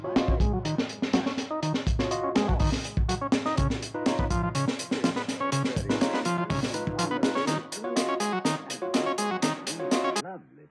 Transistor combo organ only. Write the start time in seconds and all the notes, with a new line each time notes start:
0.29 C#4
0.40 G#3
0.53 F#3
0.65 D#3
1.14 F#3
1.26 C#4
1.51 D#4
1.62 D#3
2.24 C#4
2.35 G#3
2.48 F#3
2.60 D#3
3.09 F#3
3.21 C#4
3.46 D#4
3.58 C#3
4.19 B3
4.30 F3
4.43 F3
4.55 C#3
5.04 F3
5.16 B3
5.40 C#4
5.52 C#3
6.14 B3
6.25 F3
6.38 F3
6.50 C#3
6.99 F3
7.11 B3
7.35 C#4
7.47 D#3
8.09 C#4
8.20 G#3
8.33 F#3
8.45 D#3
9.06 C#4
9.18 G#3
9.31 F#3
9.43 D#3
10.04 C#4
10.16 G#3